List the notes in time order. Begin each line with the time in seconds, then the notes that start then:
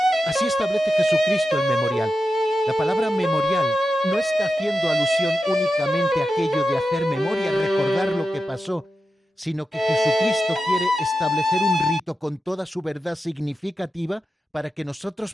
Already playing: F#5
0.12 E5
0.35 C#5
0.61 D#5
1.51 C#5
1.94 A4
3.23 C#5
4.13 D#5
4.60 E5
5.45 D5
5.88 C#5
6.11 B4
6.29 A4
6.53 C#5
6.73 B4
7.17 G3 G4
9.75 A4 E5
10.56 B5
10.98 A5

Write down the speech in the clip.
Así establece Jesucristo el memorial. La palabra memorial no está haciendo alusión únicamente a aquello de hacer memoria, recordar lo que pasó, sino que Jesucristo quiere establecer un rito con toda su verdad significativa para que nosotros